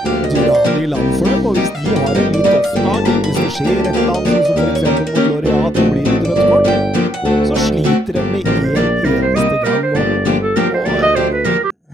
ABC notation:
X:1
M:3/4
L:1/8
Q:"Swing" 1/4=200
K:Gm
V:1 name="Steel-string acoustic guitar"
f e d c B z | z4 e =e | (3f g f e d e f | g a b =b _b g |
a g f e d e | f _d (3B G B- B z | z2 e3 d- | d2 g3 ^f- |
^f2 z4 | z6 | z6 | z6 |
z6 |]
V:2 name="Clarinet"
z6 | z6 | z6 | z6 |
z6 | z6 | z6 | z6 |
z6 | z2 B c d2 | B c e2 B c | d2 z A B c |
d e c =B _B G |]
V:3 name="Steel-string acoustic guitar"
[D,F,B,DG] z [D,F,B,DG] z [D,F,B,DG] z | [C,G,B,EG] z [C,G,B,EG] z [C,G,B,EG] z | [C,G,B,EG] z [C,G,B,EG] z [C,G,B,EG] z | [D,F,B,DG] z [D,F,B,DG] z [D,F,B,DG] z |
[D,F,B,DG] z [D,F,B,DG] z [D,F,B,DG] z | [E,B,_DGB] z [E,B,DGB] z [E,B,DGB] z | [D,A,C^FA] z [D,A,CFA] z [D,A,CFA] z | [D,F,B,DG] z [D,F,B,DG] z [D,F,B,DG] z |
[D,A,C^FA] z [D,A,CFA] z [D,A,CFA] z | [D,F,B,DG] z [D,F,B,DG] z [D,F,B,DG] z | [C,G,B,EG] z [C,G,B,EG] z [C,G,B,EG] z | [D,F,B,DG] z [D,F,B,DG] z [D,F,B,DG] z |
[D,F,B,DG] z [D,F,B,DG] z [D,F,B,DG] z |]
V:4 name="Steel-string acoustic guitar"
[D,F,B,DG] z [D,F,B,DG] z [D,F,B,DG] z | [C,G,B,EG] z [C,G,B,EG] z [C,G,B,EG] z | [C,G,B,EG] z [C,G,B,EG] z [C,G,B,EG] z | [D,F,B,DG] z [D,F,B,DG] z [D,F,B,DG] z |
[D,F,B,DG] z [D,F,B,DG] z [D,F,B,DG] z | [E,B,_DGB] z [E,B,DGB] z [E,B,DGB] z | [D,A,C^FA] z [D,A,CFA] z [D,A,CFA] z | [D,F,B,DG] z [D,F,B,DG] z [D,F,B,DG] z |
[D,A,C^FA] z [D,A,CFA] z [D,A,CFA] z | [D,F,B,DG] z [D,F,B,DG] z [D,F,B,DG] z | [C,G,B,EG] z [C,G,B,EG] z [C,G,B,EG] z | [D,F,B,DG] z [D,F,B,DG] z [D,F,B,DG] z |
[D,F,B,DG] z [D,F,B,DG] z [D,F,B,DG] z |]
V:5 name="Tuba" clef=bass
D,,4 z2 | C,,6 | G,,,6 | G,,,6 |
D,,6 | E,,4 z2 | D,,2 B,,,2 A,,,2 | G,,,6 |
D,,6 | G,,,2 A,,,2 B,,,2 | C,,4 z2 | G,,,6 |
D,,6 |]